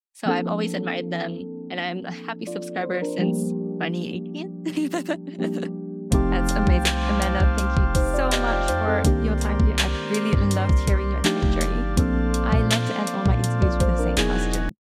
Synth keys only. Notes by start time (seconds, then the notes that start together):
0.25 F3 A#3 C4 D4 A4
2.47 F4 D5
2.83 C5
3.02 D4 A#4
3.18 F3 G3 A3 D4 G4
3.26 A#3
5.38 F3 G3 A#3 D4 G4
6.11 F3 A3 C4 D#4 G4
7.95 D#4 C5
8.14 F4 D5
8.32 G4 D#5
8.50 F4 D5
8.69 D#4 C5
8.87 C4 A4
9.04 D#3 A#3 C4 D4 G4
11.24 F3 A3 D4 D#4 G4
11.96 F3 A#3 C4 D4 A4
13.62 F4 D5
13.81 C5
13.99 D4 A#4
14.16 F#3 B3 D#4 E4 G#4